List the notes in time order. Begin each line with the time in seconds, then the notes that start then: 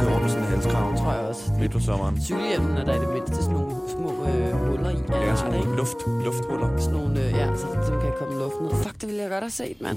Already playing: G#3 B3 A#4
0.08 A#1 G#3 D4 F4 A#4
0.21 A#2
0.50 B1
0.63 A#1 G#3 D4 F4 A#4
0.91 A#1 G#3 D4 F4 A#4
1.47 G#1
1.75 A#1
2.02 D2
2.31 G#3 D4 F4 A#4
2.58 E2
2.86 D#2 F#3 D#4 F4 C#5
3.28 D#2
3.32 A#4
3.41 F2
3.46 G#4
3.73 F#4
4.25 D#2 F#3 D#4 F4 C#5
4.52 C2 F#3 D4 E4 B4
4.81 C2
5.08 B1 F3 C#4 D4 A#4
5.12 D#4 C#5
5.50 B1 A#4
5.64 B2 B4
5.95 A#4
6.06 A#2
6.20 B2
6.48 F3 C#4 D#4 A#4
6.63 B1
6.76 D#2
7.05 A1
7.32 G#1 F#3 C4 F4 A#4
7.75 G#1 C5
7.88 A#1 C5
8.46 G#4
8.72 G#1 F#3 B3 F4 G#4
8.79 C4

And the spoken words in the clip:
køre rundt med sådan en halskrav Tror jeg også. midt på sommeren. Cykelhjelmen er der i det mindste sådan nogle små øh, huller i. Ja, sådan nogle ikke? luft, lufthuller. Sådan nogle, øh, ja, så der ligesom kan komme luft ned. Fuck, det ville jeg godt have set, Du mand.